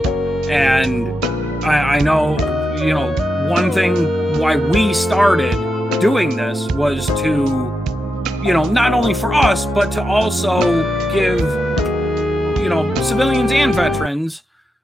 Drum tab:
HH |xxxxxx|xxxxxx|xxxxxx|xxxxxx|
SD |---r--|---r--|---r--|---r--|
BD |o----o|o-o---|o-o--o|o-o---|

HH |xxxxxx|xxxxxx|
SD |---r--|---r--|
BD |o----o|o-o---|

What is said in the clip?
And I, I know, you know, one thing why we started doing this was to, you know, not only for us, but to also give, you know, civilians and veterans,